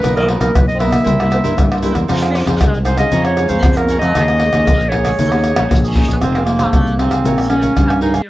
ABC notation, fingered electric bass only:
X:1
M:4/4
L:1/16
Q:1/4=116
K:Ebmix
V:1 name="Fingered electric bass" clef=bass
=B,,,3 B,,, B,,,4 C,,3 G,, G,,3 =E,, | F,,3 F,, C,,4 F,,3 F,, F,,3 F,, | E,,3 E,, B,,,4 E,,3 B,,, B,,,3 B,,, | [K:Fm] F,,,4 C,,3 C,, B,,,4 G,,4 |]